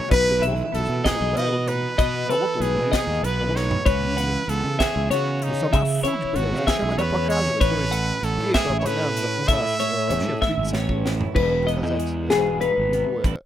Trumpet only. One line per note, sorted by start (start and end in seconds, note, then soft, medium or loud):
0.00 0.11 C#5 medium
0.12 0.45 B4 loud
0.74 1.03 A4 medium
1.06 1.35 G#4 medium
1.37 1.70 D#5 medium
1.68 2.32 B4 medium
2.30 2.63 A4 medium
2.62 2.93 G#4 medium
2.95 3.26 G#4 medium
3.24 3.58 B4 medium
3.56 3.88 C#5 medium
3.86 4.51 B4 loud
4.49 4.81 A4 medium
4.80 5.11 G#4 medium
5.11 5.45 F#4 medium
5.43 5.78 D#4 medium
6.06 6.37 E4 medium
6.36 6.70 F#4 medium
6.69 7.00 G#4 medium
6.99 7.30 B4 medium
7.30 7.62 C#5 loud
7.61 8.25 B4 loud
8.24 8.54 A4 medium
8.54 8.77 G#4 medium
8.80 8.88 C#5 medium
8.86 9.50 B4 loud
9.48 10.74 E5 loud